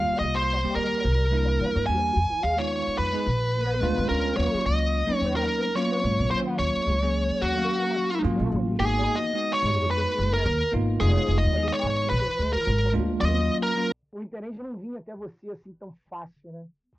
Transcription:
Already playing: tine electric piano G3 A#3 C4 F4, lead electric guitar F5
0.09 muted upright bass stroke
0.19 upright bass C2, lead electric guitar D#5
0.35 lead electric guitar C5
0.64 tine electric piano G3 A#3 C4 G4, muted upright bass stroke
0.75 upright bass D#2, lead electric guitar A#4
1.05 upright bass C2
1.31 tine electric piano G3 A#3 D4 E4
1.61 upright bass E2
1.76 upright bass G2
1.86 upright bass E2, tine electric piano G3 A#3 D4 G4, lead electric guitar G#5
2.16 upright bass F2
2.31 muted upright bass stroke
2.43 upright bass D#2, lead electric guitar F5
2.57 tine electric piano G#3 B3 D#4 F4, lead electric guitar C#5
2.87 muted upright bass stroke
2.98 upright bass F2, lead electric guitar B4
3.13 tine electric piano G#3 B3 D#4 G#4
3.26 upright bass A#1
3.81 upright bass D2, tine electric piano G#3 B3 D4 F4
3.98 upright bass F2
4.09 upright bass D2, lead electric guitar A#4
4.36 upright bass D#2, tine electric piano F#3 A#3 C#4 F4, lead electric guitar C#5
4.54 muted upright bass stroke
4.66 upright bass C#2, lead electric guitar D#5
5.07 tine electric piano F#3 A#3 C#4 D#4, muted upright bass stroke
5.16 lead electric guitar C#5
5.21 upright bass D#2
5.36 lead electric guitar A#4
5.75 tine electric piano F#3 A#3 C#4 F4, lead electric guitar C#5
6.04 upright bass G#2
6.19 upright bass A#1
6.30 upright bass D#3, tine electric piano F#3 A#3 C#4 F4, lead electric guitar C5
6.59 upright bass D#2, lead electric guitar C#5
6.75 muted upright bass stroke
6.87 upright bass C#2
7.01 tine electric piano F#3 A#3 C#4 G#4
7.30 muted upright bass stroke
7.42 upright bass D#2, lead electric guitar F#4
7.56 tine electric piano F#3 A#3 C#4 F5
8.23 upright bass G#2, tine electric piano F#3 A#3 C#4 F4
8.39 upright bass A#1
8.52 upright bass A1
8.79 upright bass G#1, tine electric piano A#3 B3 D#4 F#4, lead electric guitar G#4
9.15 lead electric guitar D#5
9.34 tine electric piano G#3 B3 D#4 F#4
9.53 lead electric guitar C#5
9.63 upright bass G#2
9.78 upright bass F2
9.91 lead electric guitar B4
10.18 upright bass F#1
10.34 lead electric guitar A#4
10.46 upright bass D#2
10.72 upright bass G#1, tine electric piano A#3 B3 D#4 F4
11.00 upright bass F1, tine electric piano G#3 B3 D#4 F4, lead electric guitar G#4
11.29 upright bass F1
11.38 lead electric guitar D#5
11.44 upright bass D#2
11.56 tine electric piano G#3 B3 D#4 G#4
11.68 lead electric guitar D#5
11.73 lead electric guitar C#5
11.83 upright bass G#1
12.10 upright bass A#1, lead electric guitar B4
12.27 muted upright bass stroke
12.39 upright bass D2
12.53 lead electric guitar A#4, muted upright bass stroke
12.67 upright bass G#1
12.93 upright bass D2, tine electric piano G#3 A#3 D4 F4
13.20 upright bass D#2, tine electric piano F#3 A#3 C#4 F4, lead electric guitar D#5
13.63 lead electric guitar A#4
13.75 tine electric piano F#3 A#3 C#4 F4

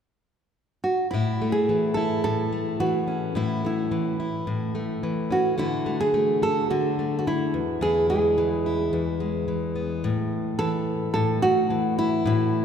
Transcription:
0.84 nylon-string guitar F#4
1.11 steel-string acoustic guitar A2 E4, nylon-string guitar E4
1.42 steel-string acoustic guitar A3
1.52 nylon-string guitar G#4
1.69 steel-string acoustic guitar E3
1.94 steel-string acoustic guitar E4, nylon-string guitar A4
2.24 steel-string acoustic guitar A2, nylon-string guitar A4
2.52 steel-string acoustic guitar A3
2.80 steel-string acoustic guitar E3, nylon-string guitar F#4
3.07 steel-string acoustic guitar C#4
3.35 steel-string acoustic guitar A2 E4, nylon-string guitar E4
3.65 steel-string acoustic guitar A3, nylon-string guitar E4
3.91 steel-string acoustic guitar E3
4.20 steel-string acoustic guitar E4
4.47 steel-string acoustic guitar A2
4.75 steel-string acoustic guitar A3
5.03 steel-string acoustic guitar E3
5.30 steel-string acoustic guitar C#4, nylon-string guitar F#4
5.58 steel-string acoustic guitar D3 F#4, nylon-string guitar E4
5.86 steel-string acoustic guitar A3
6.00 nylon-string guitar G#4
6.14 steel-string acoustic guitar A3
6.42 steel-string acoustic guitar F#4, nylon-string guitar A4
6.70 steel-string acoustic guitar D3, nylon-string guitar F#4
6.99 steel-string acoustic guitar A3
7.19 nylon-string guitar F#4
7.27 steel-string acoustic guitar A3, nylon-string guitar E4
7.54 steel-string acoustic guitar E2
7.81 steel-string acoustic guitar E2 E4, nylon-string guitar G#4
8.10 steel-string acoustic guitar G#3, nylon-string guitar G#4
8.38 steel-string acoustic guitar E3
8.66 steel-string acoustic guitar E4
8.93 steel-string acoustic guitar E2
9.20 steel-string acoustic guitar G#3
9.48 steel-string acoustic guitar E3
9.76 steel-string acoustic guitar B3
10.04 steel-string acoustic guitar A2
10.59 steel-string acoustic guitar E3, nylon-string guitar A4
11.14 steel-string acoustic guitar A2, nylon-string guitar A4
11.42 steel-string acoustic guitar A3, nylon-string guitar F#4
11.70 steel-string acoustic guitar E3
11.99 nylon-string guitar E4, steel-string acoustic guitar E4
12.26 steel-string acoustic guitar A2, nylon-string guitar E4

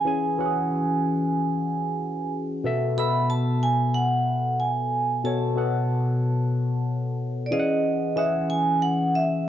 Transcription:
Already playing: vibraphone G#5
0.05 tine electric piano E3 C#4 G#4 G#5
0.38 tine electric piano E3 C#4 F#4 F#5
0.46 tine electric piano G#4
2.64 tine electric piano B2 B3 A4 E5
2.97 tine electric piano B2 B3 A4 E5, vibraphone B5
3.30 vibraphone A5
3.63 vibraphone G#5
3.94 vibraphone F#5
4.60 vibraphone G#5
5.23 tine electric piano B2 B3 A4 C#5, vibraphone A5
5.55 tine electric piano B2 B3 A4 F#5
7.46 vibraphone D5
7.51 tine electric piano E3 C#4 G#4 F5, vibraphone D#5
7.60 tine electric piano F#5
8.16 tine electric piano E3 C#4 G#4 F#5, vibraphone E5
8.50 vibraphone G#5
8.82 vibraphone F#5
9.15 vibraphone E5

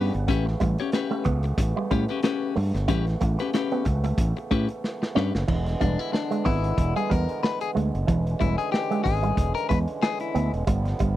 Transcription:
Already playing: harmonium C#3 E3 G3 B3, clean electric guitar C#4 G4
0.00 clean electric guitar B4
0.14 fingered electric bass G1, muted clean electric guitar stroke, closed hi-hat
0.28 fingered electric bass A1, clean electric guitar A3 C#4 G4 B4, harmonium A3, kick, closed hi-hat
0.47 muted clean electric guitar stroke, snare
0.60 fingered electric bass A1, clean electric guitar G3, muted clean electric guitar stroke, kick, closed hi-hat
0.78 clean electric guitar C#4 G4 C#5, closed hi-hat
0.92 clean electric guitar C#4 G4 B4, muted clean electric guitar stroke, snare, closed hi-hat
1.11 clean electric guitar A3, closed hi-hat
1.25 fingered electric bass C#2, clean electric guitar B3, muted clean electric guitar stroke, kick, closed hi-hat
1.43 muted clean electric guitar stroke, closed hi-hat
1.58 fingered electric bass A1, muted clean electric guitar stroke, kick, closed hi-hat
1.76 clean electric guitar G3, muted clean electric guitar stroke
1.91 fingered electric bass A2, clean electric guitar G3 C#4 G4 B4, kick, closed hi-hat
2.08 clean electric guitar C#4 G4 B4, closed hi-hat
2.23 clean electric guitar C#4 G4 B4, snare, closed hi-hat
2.56 fingered electric bass G2, clean electric guitar A3, muted clean electric guitar stroke, open hi-hat
2.74 fingered electric bass G1, muted clean electric guitar stroke, snare, closed hi-hat
2.88 fingered electric bass A1, clean electric guitar G3 C#4 G4 B4, kick, closed hi-hat
3.07 muted clean electric guitar stroke, snare, closed hi-hat
3.21 fingered electric bass A1, clean electric guitar A3, muted clean electric guitar stroke, kick, closed hi-hat
3.39 clean electric guitar C#4 G4 B4, muted clean electric guitar stroke, closed hi-hat
3.53 clean electric guitar C#4 G4 B4, snare, closed hi-hat
3.71 clean electric guitar B3, closed hi-hat
3.85 fingered electric bass C#2, muted clean electric guitar stroke, kick, closed hi-hat
4.04 clean electric guitar A3, muted clean electric guitar stroke, closed hi-hat
4.18 fingered electric bass A1, kick, closed hi-hat
4.37 muted clean electric guitar stroke, closed hi-hat
4.51 fingered electric bass A2, clean electric guitar A3 C#4 G4 B4, kick, closed hi-hat
4.68 muted clean electric guitar stroke, closed hi-hat
4.84 snare
5.02 muted clean electric guitar stroke, snare
5.15 fingered electric bass G2, clean electric guitar C#4 G4 B4, snare
5.35 fingered electric bass F#1, muted clean electric guitar stroke, snare
5.47 fingered electric bass E1, harmonium D3 E3 G#3 B3, clean electric guitar E3, kick, crash
5.66 muted clean electric guitar stroke, snare, closed hi-hat
5.81 fingered electric bass E1, clean electric guitar G3 D4, kick, closed hi-hat
5.99 clean electric guitar E4, closed hi-hat
6.13 clean electric guitar D4, muted clean electric guitar stroke, snare
6.31 clean electric guitar G#3, closed hi-hat
6.45 fingered electric bass G#1, clean electric guitar B3 E4, kick, open hi-hat
6.64 closed hi-hat
6.78 fingered electric bass E1, muted clean electric guitar stroke, kick, closed hi-hat
6.96 clean electric guitar G3 G#4, closed hi-hat
7.10 fingered electric bass E2, clean electric guitar G3 A#4, kick, closed hi-hat
7.29 closed hi-hat
7.43 clean electric guitar B4, snare
7.61 clean electric guitar G#4, closed hi-hat
7.75 fingered electric bass D2, clean electric guitar G#3, closed hi-hat
7.95 fingered electric bass F#1, closed hi-hat
8.07 fingered electric bass E1, clean electric guitar E3, harmonium C#4, kick, closed hi-hat
8.27 closed hi-hat
8.40 fingered electric bass E1, clean electric guitar G3 E4, kick, closed hi-hat
8.58 clean electric guitar G#4, muted clean electric guitar stroke, closed hi-hat
8.72 clean electric guitar G4, snare
8.91 clean electric guitar G#3, closed hi-hat
9.04 fingered electric bass G#1, clean electric guitar G#4, muted clean electric guitar stroke, kick, open hi-hat
9.23 clean electric guitar G3, closed hi-hat
9.37 fingered electric bass E1, kick, closed hi-hat
9.55 clean electric guitar A#4, closed hi-hat
9.69 fingered electric bass E2, clean electric guitar G#3 B4, kick, closed hi-hat
9.88 closed hi-hat
10.02 clean electric guitar G#4, snare
10.20 clean electric guitar E4, closed hi-hat
10.35 fingered electric bass D2, clean electric guitar B3, closed hi-hat
10.53 fingered electric bass E1, closed hi-hat
10.67 fingered electric bass G1, harmonium F3 G3 B3, clean electric guitar G3, kick, closed hi-hat
10.85 muted clean electric guitar stroke, snare, closed hi-hat
10.99 fingered electric bass G1, clean electric guitar G3, kick, closed hi-hat

